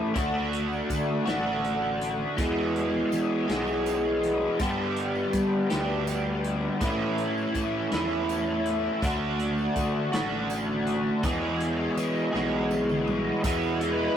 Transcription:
Already playing: A2 E3 A3 C#4 A4 C#5 E5
0.14 D2 D3 A3 D4 F#4 A4 D5 F#5, kick, closed hi-hat, tambourine
0.53 closed hi-hat
0.72 tambourine
0.90 D3, kick, closed hi-hat, tambourine
1.26 A1 D3 A3 D4 F#4, snare, closed hi-hat
1.64 closed hi-hat
2.01 closed hi-hat, tambourine
2.37 E2 B2 E3 G#3 B3 G#4 C#5 E5 G#5, kick, closed hi-hat, tambourine
2.76 closed hi-hat
3.12 E3, closed hi-hat, tambourine
3.48 B1 E2 B2 E3 G#3 B3 G#4, snare, closed hi-hat, tambourine
3.67 tambourine
3.86 closed hi-hat, tambourine
4.23 closed hi-hat, tambourine
4.59 G2 D3 G3 B3 D4 G4 B4 D5 G5, kick, closed hi-hat, tambourine
4.96 closed hi-hat
5.15 tambourine
5.33 G3, kick, closed hi-hat, tambourine
5.70 D2 G2 D3 G3 B3 D4 G4, snare, closed hi-hat
6.07 closed hi-hat, tambourine
6.44 closed hi-hat, tambourine
6.81 A2 E3 A3 C#4 E4 C#5 E5 A5, kick, closed hi-hat, tambourine
7.18 closed hi-hat
7.37 tambourine
7.54 A2, kick, closed hi-hat, tambourine
7.92 E2 A2 E3 A3 C#4 E4, snare, closed hi-hat
8.29 closed hi-hat, tambourine
8.65 closed hi-hat, tambourine
9.02 D2 D3 A3 D4 F#4 D5 F#5, kick, closed hi-hat, tambourine
9.39 closed hi-hat
9.58 tambourine
9.75 D3, kick, closed hi-hat, tambourine
10.12 A1 D3 A3 D4 F#4, snare, closed hi-hat
10.50 closed hi-hat, tambourine
10.87 closed hi-hat, tambourine
11.23 E2 B2 E3 G#3 B3 G#4 C#5 E5 G#5, kick, closed hi-hat, tambourine
11.60 closed hi-hat
11.97 E3, closed hi-hat, tambourine
12.16 tambourine
12.33 B1 E2 B2 E3 G#3 B3 G#4, snare
12.70 high tom, tambourine
12.89 mid tom, tambourine
13.07 mid tom, tambourine
13.44 E2 B2 E3 G#3 B3 E4, kick, closed hi-hat, tambourine
13.63 tambourine
13.80 E3 G#3 B3 E4 B4, closed hi-hat, tambourine

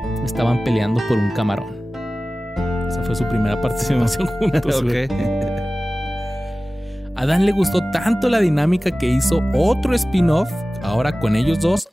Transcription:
Already playing: E4 A5
0.02 A1 A2 A4
0.35 C4 E4 G5
0.67 E4 A5
0.98 E4 G4 A#5
1.30 E4 A5
1.93 C4 E5
2.56 F1 F3 C4 F4 A4 F5
2.89 F4
3.20 C4 F5
3.51 A4
3.83 C4 F5
5.09 G1 G2 D4 A#4 G5
5.42 A#3
6.06 D4
7.32 G5
7.63 G1 G2 F5
7.95 G3
8.28 A#3
8.60 F4
8.90 C2 C3 E5
9.24 G3
9.54 D3 G5
9.87 C3
10.17 A#1 A#2 F5
10.49 F3 D5
10.81 A#2 C5
11.12 A2 E5
11.43 G1 G2 D5
11.76 G3

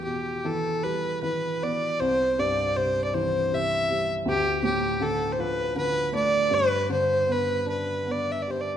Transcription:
Already playing: E2
0.05 B2 G4
0.44 E3 A4
0.83 G3 B4
1.22 E3 B4
1.62 B3 D5
2.00 C2 C5
2.39 G2 D5
2.76 C3 C5
3.04 D5
3.14 E3 C5
3.53 C3 E5
3.90 G3
4.25 D2 G4
4.63 A2 G4
5.01 D3 A4
5.32 C5
5.39 F3 B4
5.75 D3 B4
6.12 A3 D5
6.50 G2 B4
6.89 D3 C5
7.27 B3
7.32 B4
7.66 D4 B4
8.06 B3
8.11 D5
8.32 E5
8.42 D5
8.48 G4 C5
8.61 D5

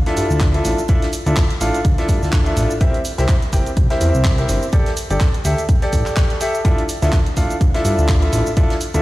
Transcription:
0.06 D4 E4 F4 A4 E5, snare, closed hi-hat
0.17 G2, closed hi-hat, open hi-hat, shaker
0.30 D2, shaker
0.40 kick, snare, clap, closed hi-hat, shaker
0.54 D4 E4 F4 A4 E5, closed hi-hat
0.65 A1, closed hi-hat, open hi-hat, shaker
0.78 shaker
0.88 D4 E4 F4 A4 E5, kick, closed hi-hat, shaker
1.02 snare, closed hi-hat
1.13 closed hi-hat, open hi-hat, shaker
1.26 D2 D4 E4 F4 A4 E5, closed hi-hat, shaker
1.36 kick, snare, clap, closed hi-hat, shaker
1.50 closed hi-hat
1.60 A1 D4 E4 F4 A4 F5, closed hi-hat, open hi-hat, shaker
1.74 closed hi-hat, shaker
1.85 D2, kick, closed hi-hat, shaker
1.98 D4 E4 F4 A4 E5, snare, closed hi-hat
2.09 G2, kick, closed hi-hat, open hi-hat, shaker
2.22 D2, snare, shaker
2.32 kick, snare, clap, closed hi-hat, shaker
2.46 D4 E4 F4 A4 E5, closed hi-hat
2.57 A1, closed hi-hat, open hi-hat, shaker
2.70 shaker
2.81 C4 E4 G4 A#4 E5, kick, closed hi-hat, shaker
2.94 closed hi-hat
3.05 closed hi-hat, open hi-hat, shaker
3.18 C2 C4 E4 G4 A#4 E5, snare, closed hi-hat, shaker
3.28 kick, snare, clap, closed hi-hat, shaker
3.42 closed hi-hat
3.53 G1 C4 E4 G4 A#4 G5, kick, closed hi-hat, open hi-hat, shaker
3.66 closed hi-hat, shaker
3.77 C2, kick, closed hi-hat, shaker
3.90 C4 E4 G4 A#4 E5, snare, closed hi-hat
4.01 E2, closed hi-hat, open hi-hat, shaker
4.14 C2, shaker
4.25 kick, snare, clap, closed hi-hat, shaker
4.38 C4 E4 G4 A#4 E5, closed hi-hat
4.49 G1, closed hi-hat, open hi-hat, shaker
4.62 shaker
4.72 G4 A4 D5, kick, closed hi-hat, shaker
4.86 snare, closed hi-hat
4.96 closed hi-hat, open hi-hat, shaker
5.10 G1 G4 A4 D5, closed hi-hat, shaker
5.20 kick, snare, clap, closed hi-hat, shaker
5.34 closed hi-hat
5.44 D2 G4 A4 E5, closed hi-hat, open hi-hat, shaker
5.58 closed hi-hat, shaker
5.68 kick, closed hi-hat, shaker
5.82 G4 A4 D5, snare, closed hi-hat
5.93 A1, kick, closed hi-hat, open hi-hat, shaker
6.06 snare, clap, shaker
6.16 G4 A4 D5, kick, snare, clap, closed hi-hat, shaker
6.30 closed hi-hat
6.40 G4 A4 E5, closed hi-hat, open hi-hat, shaker
6.54 shaker
6.65 D4 E4 F4 A4 E5, kick, closed hi-hat, shaker
6.78 closed hi-hat
6.89 closed hi-hat, open hi-hat, shaker
7.02 D2 D4 E4 F4 A4 E5, snare, closed hi-hat, shaker
7.12 kick, snare, clap, closed hi-hat, shaker
7.26 closed hi-hat
7.37 A1 D4 E4 F4 A4 F5, kick, closed hi-hat, open hi-hat, shaker
7.50 closed hi-hat, shaker
7.61 D2, kick, closed hi-hat, shaker
7.74 D4 E4 F4 A4 E5, snare, closed hi-hat
7.85 G2, closed hi-hat, open hi-hat, shaker
7.98 D2, shaker
8.08 kick, snare, clap, closed hi-hat, shaker
8.22 D4 E4 F4 A4 E5, closed hi-hat
8.33 A1, closed hi-hat, open hi-hat, shaker
8.46 shaker
8.56 D4 E4 F4 A4 E5, kick, closed hi-hat, shaker
8.70 snare, closed hi-hat
8.81 closed hi-hat, open hi-hat, shaker
8.94 D2 D4 E4 F4 A4 E5, closed hi-hat, shaker

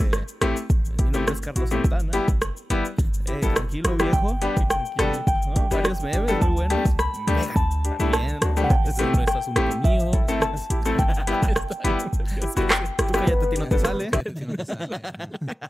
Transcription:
0.00 G1, kick, shaker
0.13 cross-stick, shaker
0.28 shaker
0.41 A1 A3 C4 E4 G4, cross-stick, closed hi-hat, shaker
0.56 shaker
0.70 A1, kick, shaker
0.85 shaker
0.99 E4 G4, kick, closed hi-hat, shaker
1.14 G1 A3 C4 E4 G4, shaker
1.27 cross-stick, shaker
1.42 shaker
1.56 A1 E4 F#4, closed hi-hat, shaker
1.71 A3 C4 E4 G4, shaker
1.84 G1, kick, shaker
2.00 shaker
2.13 G3 B3 E4 G4, closed hi-hat, shaker
2.28 F#1, kick, shaker
2.42 cross-stick, shaker
2.57 shaker
2.70 G1 G3 B3 E4 G4, closed hi-hat, shaker
2.85 shaker
2.98 G1, kick, shaker
3.14 shaker
3.27 E4 G4, closed hi-hat, shaker
3.42 F#1 G3 B3 E4 A4, kick, shaker
3.56 cross-stick, shaker
3.71 shaker
3.84 G1 E4 F#4, cross-stick, closed hi-hat, shaker
3.99 G3 B3 E4 G4, cross-stick, shaker
4.13 G1 G5, kick, shaker
4.28 shaker
4.42 G3 B3 D4 G4, closed hi-hat, shaker
4.57 F#1, kick, shaker
4.70 G5, cross-stick, shaker
4.85 shaker
4.99 G1 G3 B3 D4 A4, cross-stick, closed hi-hat, shaker
5.14 shaker
5.27 G1 G5, kick, shaker
5.42 shaker
5.56 D4 G4, kick, closed hi-hat, shaker
5.71 F#1 G3 B3 D4 G4, shaker
5.85 cross-stick, shaker
6.00 shaker
6.13 G1 D4 G4, closed hi-hat, shaker
6.28 G3 B3 D4 A4, shaker
6.41 D2 A5, kick, shaker
6.57 shaker
6.70 G3 A3 D4 G4, closed hi-hat, shaker
6.85 C2, kick, shaker
6.99 B5, cross-stick, shaker
7.14 shaker
7.27 D2 G3 A3 D4 G4, closed hi-hat, shaker
7.42 shaker
7.56 D2 A5, kick, shaker
7.71 shaker
7.85 D4 G4, closed hi-hat, shaker
8.00 C2 G3 A3 D4 E4, shaker
8.13 A5, cross-stick, shaker
8.28 shaker
8.42 D2 D4 F#4, cross-stick, closed hi-hat, shaker
8.57 G3 A3 D4 G4, shaker
8.64 F#5
8.70 A1 G5, kick, shaker
8.85 shaker
8.99 A3 C4 E4 G4, closed hi-hat, shaker
9.14 G1, kick, shaker
9.27 G5, cross-stick, shaker
9.43 shaker
9.56 A1 A3 C4 E4 G4, cross-stick, closed hi-hat, shaker
9.71 shaker
9.84 A1 E5, kick, shaker
10.00 shaker
10.13 E4 A4, kick, closed hi-hat, shaker
10.28 G1 A3 C4 E4 A4, shaker
10.42 A5, cross-stick, shaker
10.57 shaker
10.70 A1 E4 G4, closed hi-hat, shaker
10.85 A3 C4 E4 A4, shaker
10.99 G1 G5, kick, shaker
11.14 shaker
11.27 G3 B3 E4 G4, closed hi-hat, shaker
11.43 F#1, kick, shaker
11.56 cross-stick, shaker
11.71 shaker
11.84 G1 G3 B3 E4 G4, closed hi-hat, shaker
11.99 shaker
12.13 G1, shaker
12.28 shaker
12.41 E4 G4, closed hi-hat, shaker
12.57 F#1 G3 B3 E4 F#4, shaker
12.70 G5, cross-stick, clap, shaker
12.85 shaker
12.99 G1 E4 G4, cross-stick, closed hi-hat, shaker
13.14 G3 B3 E4 G4, cross-stick, shaker
13.27 G1 B4, kick, shaker
13.42 shaker
13.56 D4 G4, closed hi-hat, shaker
13.71 F#1 G3 B3 D4 A4 B4, kick, shaker
13.85 cross-stick, shaker
14.00 shaker
14.13 G1 D4 G4 E5, cross-stick, closed hi-hat, shaker

